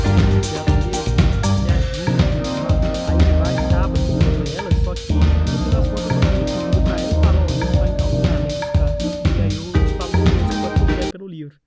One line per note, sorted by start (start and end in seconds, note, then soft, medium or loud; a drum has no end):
0.00 1.65 G4 medium
0.00 1.40 A#4 medium
0.00 1.65 D5 medium
0.00 1.67 G5 medium
0.00 1.65 A#5 medium
0.04 0.37 G2 medium
0.04 0.27 A#3 medium
0.04 0.24 D4 medium
0.04 0.27 D4 medium
0.04 0.24 F4 medium
0.04 0.28 F4 medium
0.04 0.24 G4 medium
0.04 0.28 G4 medium
0.04 0.24 A#4 loud
0.04 cabasa soft
0.17 kick loud
0.17 snare loud
0.17 closed hi-hat medium
0.17 cabasa soft
0.30 0.38 A#3 medium
0.30 0.38 D4 medium
0.30 0.38 F4 medium
0.30 0.38 G4 medium
0.30 closed hi-hat soft
0.30 cabasa soft
0.42 muted clean electric guitar stroke soft
0.42 open hi-hat medium
0.42 cabasa medium
0.55 muted clean electric guitar stroke medium
0.55 closed hi-hat medium
0.55 cabasa soft
0.67 0.77 G1 loud
0.67 0.81 D4 medium
0.67 0.81 F4 medium
0.67 0.81 G4 medium
0.67 0.81 A#4 medium
0.67 kick loud
0.67 closed hi-hat medium
0.67 cabasa soft
0.81 closed hi-hat soft
0.81 cabasa soft
0.93 1.01 A#3 medium
0.93 1.01 D4 medium
0.93 1.01 F4 medium
0.93 1.02 A#4 medium
0.93 1.17 G5 medium
0.93 muted clean electric guitar stroke soft
0.93 open hi-hat loud
0.93 cabasa medium
1.06 1.31 A#1 loud
1.06 closed hi-hat medium
1.06 cabasa soft
1.18 1.42 F5 medium
1.18 kick loud
1.18 snare loud
1.18 closed hi-hat medium
1.18 cabasa soft
1.32 1.40 G1 medium
1.32 cabasa soft
1.43 1.52 G2 loud
1.43 1.67 D5 medium
1.43 open hi-hat medium
1.43 cabasa medium
1.43 high woodblock medium
1.56 1.65 C2 medium
1.56 muted clean electric guitar stroke soft
1.56 cabasa soft
1.68 1.78 C2 medium
1.68 2.21 C5 medium
1.68 kick loud
1.68 closed hi-hat medium
1.68 crash medium
1.82 closed hi-hat soft
1.94 open hi-hat loud
2.07 2.38 C3 medium
2.07 2.29 F3 medium
2.07 2.29 A#3 medium
2.07 2.29 D4 medium
2.07 2.29 D#4 medium
2.07 high woodblock medium
2.19 2.71 D5 loud
2.19 kick loud
2.19 snare loud
2.19 closed hi-hat medium
2.31 3.04 F3 medium
2.31 3.04 A#3 medium
2.31 3.05 C4 medium
2.31 3.05 D#4 loud
2.31 closed hi-hat soft
2.44 open hi-hat medium
2.57 closed hi-hat medium
2.69 2.78 C2 medium
2.69 3.16 D#5 loud
2.69 kick loud
2.69 closed hi-hat medium
2.82 snare soft
2.82 closed hi-hat soft
2.94 open hi-hat loud
3.07 3.39 D#2 loud
3.07 4.05 F3 medium
3.07 4.05 A#3 medium
3.07 4.06 C4 medium
3.07 4.06 D#4 medium
3.07 closed hi-hat medium
3.20 kick loud
3.20 snare loud
3.20 closed hi-hat medium
3.45 3.54 C3 medium
3.45 open hi-hat medium
3.58 3.67 C2 medium
3.58 high woodblock medium
3.70 3.79 C2 medium
3.70 4.22 C5 medium
3.70 kick loud
3.70 closed hi-hat medium
3.83 closed hi-hat soft
3.95 kick medium
3.95 open hi-hat loud
4.08 4.40 C3 medium
4.08 4.31 F3 medium
4.08 4.31 A#3 medium
4.08 4.31 D4 medium
4.08 4.31 D#4 medium
4.21 5.18 A#4 medium
4.21 kick loud
4.21 snare loud
4.21 closed hi-hat medium
4.34 4.42 F3 medium
4.34 4.42 A#3 medium
4.34 4.42 D4 medium
4.34 4.42 D#4 medium
4.34 closed hi-hat soft
4.46 open hi-hat medium
4.59 closed hi-hat medium
4.59 high woodblock medium
4.71 4.80 C2 medium
4.71 kick loud
4.71 closed hi-hat medium
4.84 closed hi-hat soft
4.96 open hi-hat loud
5.09 5.41 D#2 loud
5.09 6.07 F3 medium
5.09 6.07 A#3 medium
5.09 6.07 D4 medium
5.09 6.08 D#4 medium
5.09 closed hi-hat medium
5.22 kick loud
5.22 snare loud
5.22 closed hi-hat medium
5.47 5.56 C3 medium
5.47 open hi-hat medium
5.60 5.68 C2 medium
5.72 5.81 C2 medium
5.72 6.24 C5 medium
5.72 kick loud
5.72 closed hi-hat medium
5.85 closed hi-hat soft
5.97 open hi-hat loud
6.09 6.42 C3 medium
6.09 6.32 F3 medium
6.09 6.32 A#3 medium
6.09 6.32 D4 medium
6.09 6.32 D#4 medium
6.09 high woodblock medium
6.22 6.75 D5 loud
6.22 kick loud
6.22 snare loud
6.22 closed hi-hat medium
6.34 7.07 F3 medium
6.34 7.08 A#3 medium
6.34 7.08 C4 medium
6.34 7.08 D#4 loud
6.34 closed hi-hat soft
6.47 open hi-hat medium
6.60 closed hi-hat medium
6.73 6.82 C2 medium
6.73 7.25 D#5 loud
6.73 kick loud
6.73 closed hi-hat medium
6.86 snare soft
6.86 closed hi-hat soft
6.98 open hi-hat loud
7.10 7.42 D#2 medium
7.10 8.08 F3 medium
7.10 8.09 A#3 medium
7.10 8.09 D4 medium
7.10 8.09 D#4 medium
7.10 closed hi-hat medium
7.23 7.70 C5 medium
7.23 kick loud
7.23 snare loud
7.23 closed hi-hat medium
7.48 7.57 C3 medium
7.48 open hi-hat medium
7.61 7.70 C2 medium
7.61 high woodblock medium
7.73 7.83 C2 medium
7.73 8.23 D5 loud
7.73 kick loud
7.73 closed hi-hat medium
7.87 closed hi-hat soft
7.99 kick medium
7.99 open hi-hat loud
8.11 8.43 C3 medium
8.11 8.34 F3 medium
8.11 8.34 A#3 medium
8.11 8.34 D4 medium
8.11 8.34 D#4 medium
8.24 kick loud
8.24 snare loud
8.24 closed hi-hat medium
8.36 8.44 F3 medium
8.36 8.45 A#3 medium
8.36 8.45 D4 medium
8.36 8.45 D#4 medium
8.36 closed hi-hat soft
8.49 open hi-hat medium
8.62 closed hi-hat soft
8.62 high woodblock medium
8.75 kick loud
8.75 closed hi-hat medium
8.87 closed hi-hat soft
8.99 9.08 F3 medium
8.99 9.08 A#3 medium
8.99 9.08 D4 medium
8.99 9.08 D#4 medium
8.99 open hi-hat loud
9.13 closed hi-hat soft
9.25 kick loud
9.25 snare loud
9.25 closed hi-hat medium
9.38 9.46 G2 medium
9.50 open hi-hat medium
9.75 9.84 F1 medium
9.75 11.11 G#3 medium
9.75 10.13 D#4 loud
9.75 10.14 G4 loud
9.75 10.14 G#4 medium
9.75 10.14 A#4 loud
9.75 11.11 D#5 medium
9.75 11.11 G5 medium
9.75 11.11 A#5 medium
9.75 kick loud
9.75 closed hi-hat medium
9.89 closed hi-hat soft
10.01 open hi-hat loud
10.13 10.45 F2 medium
10.13 10.36 G#3 medium
10.13 10.36 A#3 medium
10.13 10.36 D#4 medium
10.13 10.36 G4 medium
10.13 high woodblock medium
10.26 kick loud
10.26 snare loud
10.26 closed hi-hat medium
10.38 11.11 G#3 medium
10.38 11.11 A#3 medium
10.38 11.11 D#4 medium
10.38 11.11 G5 loud
10.38 closed hi-hat soft
10.50 muted clean electric guitar stroke medium
10.50 open hi-hat medium
10.63 muted clean electric guitar stroke soft
10.63 closed hi-hat medium
10.76 10.85 F1 medium
10.76 kick loud
10.76 closed hi-hat medium
10.88 11.08 D#4 loud
10.88 11.08 G4 loud
10.88 11.08 G#4 medium
10.88 11.08 A#4 loud
10.88 snare soft
10.88 closed hi-hat soft
11.02 open hi-hat loud